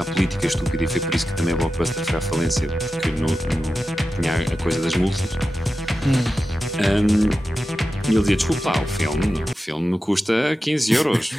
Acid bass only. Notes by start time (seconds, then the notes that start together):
0.07 E3
0.18 E3
0.31 G2
0.42 D3
0.55 E1
0.66 E2
0.78 E2
0.90 B2
1.02 E3
1.14 E3
1.26 G2
1.37 F#2
1.50 E1
1.61 E2
1.73 E2
1.85 B2
1.97 E3
2.09 E3
2.21 G2
2.33 D3
2.45 E1
2.57 E2
2.69 E2
2.80 B2
2.92 E3
3.04 E3
3.16 G2
3.28 F#2
3.40 E1
3.52 E2
3.64 E2
3.75 B2
3.88 E3
3.99 E3
4.12 G2
4.23 D3
4.35 E1
4.47 E2
4.59 E2
4.71 B2
4.83 E3
4.95 E3
5.07 G2
5.18 F#2
5.30 E1
5.42 E2
5.54 E2
5.66 B2
5.78 E3
5.90 E3
6.02 G2
6.13 D3
6.26 E1
6.37 E2
6.50 E2
6.61 B2
6.73 E3
6.85 E3
6.97 G2
7.09 F#2
7.21 E1
7.33 E2
7.45 E2
7.56 B2
7.69 E3
7.80 E3
7.92 G2
8.04 D3
8.16 E1
8.28 E2
8.40 E2
8.52 B2
8.64 E3
8.75 E3
8.88 G2
8.99 F#2
9.12 E1
9.23 E2
9.35 E2
9.47 B2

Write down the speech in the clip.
a política estúpida e foi por isso que também a Blockbuster foi à falência porque não, não tinha a coisa das multas. Hum. Um, e ele dizia: Desculpe lá, o filme, o filme custa 15 euros.